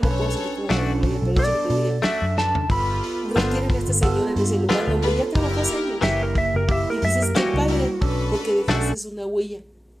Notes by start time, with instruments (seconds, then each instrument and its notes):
0.03 picked electric bass B1, tine electric piano C#4 D4 B4, string section A4 C#5, kick, open hi-hat
0.37 open hi-hat
0.69 picked electric bass B1, clean electric guitar A3 D4 F#4, tine electric piano C#4 D4 A4, snare, open hi-hat
1.03 kick, open hi-hat
1.22 picked electric bass B1
1.36 tine electric piano B3 D4 A4, electric slide guitar D5, kick, open hi-hat
1.70 picked electric bass B2, open hi-hat
2.02 clean electric guitar A3 D4 F#4, tine electric piano C#4 D4 A4, electric slide guitar E5, muted picked electric bass stroke, snare, open hi-hat
2.22 picked electric bass F#2
2.37 string section D4 A4 B4, electric slide guitar A5, snare
2.55 floor tom
2.69 picked electric bass G1, tine electric piano B3 F4 A4, string section F4 G4 B4, electric slide guitar B5, kick, open hi-hat
3.04 open hi-hat
3.35 picked electric bass G1, clean electric guitar F3 B3 D4 F4, tine electric piano B3 F4 A4, snare, open hi-hat
3.70 kick, open hi-hat
3.88 picked electric bass G1
4.02 tine electric piano B3 F4 A4, kick, open hi-hat
4.36 picked electric bass G2, open hi-hat
4.68 clean electric guitar F3 B3 D4 F4, tine electric piano B3 F4 A4, muted picked electric bass stroke, snare, open hi-hat
4.88 picked electric bass D2
5.02 string section F4 G4 B4, open hi-hat
5.35 picked electric bass F#1, tine electric piano A#3 E4 G4, string section E4 G4 A#4, kick, open hi-hat
5.69 open hi-hat
6.01 picked electric bass F#1, clean electric guitar E3 A#3 C#4 G4, tine electric piano A#3 E4 G4, electric slide guitar E5, snare, open hi-hat
6.23 electric slide guitar A#4
6.35 electric slide guitar E5, kick, open hi-hat
6.54 picked electric bass F#1, electric slide guitar A#4
6.68 tine electric piano A#3 E4 G4, electric slide guitar E5, kick, open hi-hat
6.90 electric slide guitar A#4
7.02 picked electric bass F#2, electric slide guitar E5, open hi-hat
7.22 electric slide guitar A#4
7.35 clean electric guitar E3 A#3 C#4 G4, tine electric piano G3 A#3 E4, electric slide guitar F#4, muted picked electric bass stroke, snare, open hi-hat
7.54 picked electric bass C#2
7.68 string section E4 G4 A#4, open hi-hat
8.01 picked electric bass B1, tine electric piano C#4 D4 A4, string section A4 B4, kick, open hi-hat
8.35 open hi-hat
8.68 picked electric bass B1, clean electric guitar A3 D4 F#4, tine electric piano C#4 D4 A4, snare, open hi-hat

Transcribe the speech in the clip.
lo puedo sentir como vanagloria, pero el hecho de que te digan, requieren a esta señora en ese lugar donde ya trabajó hace años. Y dices, qué padre, porque dejaste una huella.